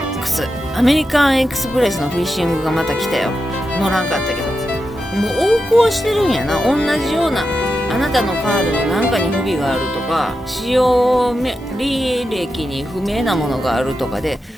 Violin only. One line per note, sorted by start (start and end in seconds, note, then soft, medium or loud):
0.02 0.16 D5 medium
0.17 0.23 B4 medium
0.32 0.91 C5 medium
1.51 1.79 C5 loud
1.80 1.98 D5 loud
1.97 2.10 F5 loud
2.11 2.17 E5 medium
2.25 2.31 D5 medium
2.39 2.55 B4 medium
2.54 2.68 C5 medium
2.68 3.52 B4 loud
3.53 3.59 C5 loud
3.69 3.81 E5 loud
3.82 4.67 D5 loud
4.68 4.76 E5 medium
4.98 5.72 G5 loud
5.75 5.90 F5 medium
5.88 6.06 E5 medium
6.05 6.20 D5 medium
6.18 6.35 C5 loud
6.34 6.47 E5 loud
6.48 6.76 D5 loud
6.76 7.07 E5 loud
7.05 7.19 D5 loud
7.20 7.25 C5 loud
7.32 8.15 B4 loud
8.16 8.21 C5 loud
8.31 8.44 E5 loud
8.44 8.72 D5 loud
8.73 8.81 E5 loud
9.02 9.08 F5 loud
9.18 9.24 E5 loud
9.32 9.38 D5 loud
9.49 9.62 B4 medium
9.63 10.23 C5 loud
10.85 11.96 E5 soft
11.99 12.29 G5 medium
12.27 12.58 F5 medium
12.56 13.12 E5 medium
13.13 13.67 F5 medium
13.71 14.29 E5 medium
14.30 14.36 E5 medium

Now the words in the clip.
ックスアメリカンエクスプレスのフィッシングがまた来たよ乗らんかったけどもう横行してるんやな同じようなあなたのカードの何かに不備があるとか使用履歴に不明なものがあるとかで